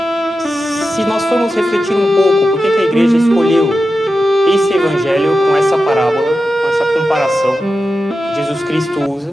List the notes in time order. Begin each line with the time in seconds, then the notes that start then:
Already playing: E4
0.45 D4
0.81 E4
1.50 F4
1.88 G4
2.59 A4
2.94 A#3
3.31 G4
3.71 A4
4.07 G4
4.78 F4
5.16 G4
5.88 A4
6.27 A#4
7.15 C5
7.63 G3
8.11 E4
8.55 F4
9.01 E4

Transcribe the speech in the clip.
se nós formos refletir um pouco, por que, que a igreja escolheu esse evangelho com essa parábola, com essa comparação que Jesus Cristo usa,